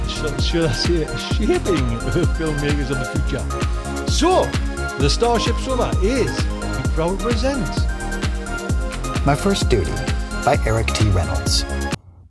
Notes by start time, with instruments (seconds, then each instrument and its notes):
Already playing: supersaw synth G3 D#4 F4 A#4 D#5, digital synth lead D#6
0.04 closed hi-hat, cabasa
0.15 detuned saw bass D#1, supersaw synth G3 D#4 F4 A#4 F5, digital synth lead F6, open hi-hat
0.27 closed hi-hat, cabasa
0.39 detuned saw bass D#1, supersaw synth G3 D#4 F4 A#4 F5, digital synth lead F6, kick, closed hi-hat, ride, cabasa
0.50 supersaw synth G3 D#4 F4 A#4 G5, digital synth lead G6, closed hi-hat, cabasa
0.62 detuned saw bass D#1, open hi-hat
0.73 supersaw synth G3 D#4 F4 A#4 G5, digital synth lead G6, closed hi-hat, cabasa
0.85 detuned saw bass D#1, supersaw synth G3 D#4 F4 A#4 G5, kick, clap, closed hi-hat, ride, cabasa
0.96 closed hi-hat, cabasa
1.08 detuned saw bass D#1, supersaw synth G3 D#4 F4 A#4 F5, digital synth lead F6, open hi-hat
1.19 closed hi-hat, cabasa
1.31 detuned saw bass F1, supersaw synth G#3 C4 F4 C5 F5, digital synth lead F6, kick, closed hi-hat, ride, cabasa
1.43 open hi-hat, cabasa
1.54 detuned saw bass F1, clap, open hi-hat
1.65 supersaw synth G#3 C4 F4 C5 D#5, digital synth lead D#6, closed hi-hat, cabasa
1.77 detuned saw bass F2, supersaw synth G#3 C4 F4 C5 D#5, kick, clap, closed hi-hat, ride, cabasa
1.89 closed hi-hat, cabasa
2.00 detuned saw bass F1, supersaw synth G#3 C4 F4 C5 F5, digital synth lead F6, open hi-hat
2.12 closed hi-hat, cabasa
2.23 detuned saw bass F1, supersaw synth G#3 C4 F4 C5 F5, digital synth lead F6, kick, closed hi-hat, ride, cabasa
2.35 supersaw synth G#3 C4 F4 C5 G5, digital synth lead G6, closed hi-hat, cabasa
2.46 detuned saw bass F1, open hi-hat
2.58 supersaw synth G#3 C4 F4 C5 G5, digital synth lead G6, closed hi-hat, cabasa
2.69 detuned saw bass F1, supersaw synth G#3 C4 F4 C5 G5, digital synth lead G6, kick, clap, closed hi-hat, ride, cabasa
2.81 closed hi-hat, cabasa
2.92 detuned saw bass F1, supersaw synth G#3 C4 F4 C5 F5, digital synth lead F6, open hi-hat
3.04 closed hi-hat, cabasa
3.15 detuned saw bass C#2, supersaw synth G#3 C#4 F4 C#5 F5, digital synth lead F6, kick, closed hi-hat, ride, cabasa
3.27 closed hi-hat, cabasa
3.39 detuned saw bass C#2, open hi-hat
3.50 supersaw synth G#3 C#4 F4 C#5 D#5, digital synth lead D#6, closed hi-hat, cabasa
3.62 detuned saw bass G#1, supersaw synth G#3 C#4 F4 C#5 D#5, digital synth lead D#6, kick, clap, closed hi-hat, ride, cabasa
3.73 closed hi-hat, cabasa
3.85 detuned saw bass C#2, supersaw synth G#3 C#4 F4 C#5 F5, digital synth lead F6, open hi-hat
3.96 closed hi-hat, cabasa
4.08 detuned saw bass C#2, supersaw synth G#3 C#4 F4 C#5 F5, digital synth lead F6, kick, closed hi-hat, ride, cabasa
4.19 supersaw synth G#3 C#4 F4 C#5 G#5, digital synth lead G#6, closed hi-hat, cabasa
4.31 detuned saw bass C#2, open hi-hat
4.42 supersaw synth G#3 C#4 F4 C#5 G#5, digital synth lead G#6, closed hi-hat, cabasa
4.54 detuned saw bass C#2, supersaw synth G#3 C#4 F4 C#5 G#5, kick, clap, closed hi-hat, ride, cabasa
4.66 closed hi-hat, cabasa
4.77 detuned saw bass C#2, supersaw synth G#3 C#4 F4 C#5 F5, digital synth lead F6, open hi-hat
4.89 closed hi-hat, cabasa
5.00 detuned saw bass G#1, supersaw synth G#3 C4 D#4 A#4 D#5, digital synth lead D#6, kick, closed hi-hat, ride, cabasa
5.12 open hi-hat, cabasa
5.23 detuned saw bass G#1, clap, open hi-hat
5.35 supersaw synth G#3 C4 D#4 A#4 C5, digital synth lead C6, closed hi-hat, cabasa
5.46 detuned saw bass G#2, supersaw synth G#3 C4 D#4 A#4 C5, digital synth lead C6, kick, clap, closed hi-hat, ride, cabasa
5.58 closed hi-hat, cabasa
5.69 detuned saw bass G#1, supersaw synth G#3 C4 D#4 A#4 D#5, digital synth lead D#6, open hi-hat
5.81 closed hi-hat, cabasa
5.92 detuned saw bass G#1, supersaw synth G#3 C4 D#4 A#4 D#5, digital synth lead D#6, kick, closed hi-hat, ride, cabasa
6.04 supersaw synth G#3 C4 D#4 A#4 F5, digital synth lead F6, closed hi-hat, cabasa
6.16 detuned saw bass G#1, open hi-hat
6.27 supersaw synth G#3 C4 D#4 A#4 G#5, digital synth lead G#6, closed hi-hat, cabasa
6.39 detuned saw bass G#1, kick, clap, closed hi-hat, ride, cabasa
6.50 supersaw synth G#3 C4 D#4 A#4 C5, digital synth lead C6, closed hi-hat, cabasa
6.62 detuned saw bass G#1, supersaw synth G#3 C4 D#4 A#4 F5, digital synth lead F6, open hi-hat
6.73 closed hi-hat, cabasa
6.85 detuned saw bass D#1, supersaw synth G3 D#4 F4 A#4 F5, digital synth lead F6, kick, closed hi-hat, ride, cabasa
6.96 closed hi-hat, cabasa
7.08 detuned saw bass D#1, open hi-hat
7.19 supersaw synth G3 D#4 F4 A#4 D#5, digital synth lead D#6, closed hi-hat, cabasa
7.31 detuned saw bass D#2, supersaw synth G3 D#4 F4 A#4 D#5, kick, clap, closed hi-hat, ride, cabasa
7.43 closed hi-hat, cabasa
7.54 detuned saw bass D#1, supersaw synth G3 D#4 F4 A#4 F5, digital synth lead F6, open hi-hat
7.66 closed hi-hat, cabasa
7.77 detuned saw bass D#1, supersaw synth G3 D#4 F4 A#4 F5, digital synth lead F6, kick, closed hi-hat, ride, cabasa
7.88 supersaw synth G3 D#4 F4 A#4 G5, digital synth lead G6, closed hi-hat, cabasa
8.00 detuned saw bass D#1, open hi-hat
8.12 supersaw synth G3 D#4 F4 A#4 G5, digital synth lead G6, closed hi-hat, cabasa
8.23 detuned saw bass D#1, supersaw synth G3 D#4 F4 A#4 G5, digital synth lead G6, kick, clap, closed hi-hat, ride, cabasa
8.35 closed hi-hat, cabasa
8.46 detuned saw bass D#1, supersaw synth G3 D#4 F4 A#4 F5, digital synth lead F6, open hi-hat
8.58 closed hi-hat, cabasa
8.69 detuned saw bass F1, supersaw synth G#3 C4 F4 C5 F5, digital synth lead F6, kick, closed hi-hat, ride, cabasa
8.81 open hi-hat, cabasa
8.92 detuned saw bass F1, clap, open hi-hat
9.04 supersaw synth G#3 C4 F4 C5 D#5, digital synth lead D#6, closed hi-hat, cabasa
9.15 detuned saw bass F2, supersaw synth G#3 C4 F4 C5 D#5, kick, clap, closed hi-hat, ride, cabasa
9.27 closed hi-hat, cabasa
9.38 detuned saw bass F1, supersaw synth G#3 C4 F4 C5 F5, digital synth lead F6, open hi-hat
9.50 closed hi-hat, cabasa
9.62 detuned saw bass F1, supersaw synth G#3 C4 F4 C5 F5, digital synth lead F6, kick, closed hi-hat, ride, cabasa
9.73 supersaw synth G#3 C4 F4 C5 G5, digital synth lead G6, closed hi-hat, cabasa
9.85 detuned saw bass F1, open hi-hat
9.96 supersaw synth G#3 C4 F4 C5 G5, digital synth lead G6, closed hi-hat, cabasa
10.08 detuned saw bass F1, supersaw synth G#3 C4 F4 C5 G5, digital synth lead G6, kick, clap, closed hi-hat, ride, cabasa
10.19 closed hi-hat, cabasa
10.31 detuned saw bass F1, supersaw synth G#3 C4 F4 C5 F5, digital synth lead F6, open hi-hat
10.43 closed hi-hat, cabasa
10.54 detuned saw bass C#2, supersaw synth G#3 C#4 F4 C#5 F5, digital synth lead F6, kick, closed hi-hat, ride, cabasa
10.66 closed hi-hat, cabasa
10.77 detuned saw bass C#2, open hi-hat
10.89 supersaw synth G#3 C#4 F4 C#5 D#5, digital synth lead D#6, closed hi-hat, cabasa
11.00 detuned saw bass G#1, supersaw synth G#3 C#4 F4 C#5 D#5, kick, clap, closed hi-hat, ride, cabasa
11.12 closed hi-hat, cabasa
11.23 detuned saw bass C#2, supersaw synth G#3 C#4 F4 C#5 F5, digital synth lead F6, open hi-hat
11.35 closed hi-hat, cabasa
11.46 detuned saw bass C#2, supersaw synth G#3 C#4 F4 C#5 F5, digital synth lead F6, kick, closed hi-hat, ride, cabasa
11.58 supersaw synth G#3 C#4 F4 C#5 G#5, digital synth lead G#6, closed hi-hat, cabasa
11.69 detuned saw bass C#2, open hi-hat
11.81 supersaw synth G#3 C#4 F4 C#5 G#5, digital synth lead G#6, closed hi-hat, cabasa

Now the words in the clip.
Should I say, shaping the filmmakers of the future. So, the Starship Sofa is very proud to present. My First Duty by Eric T. Reynolds.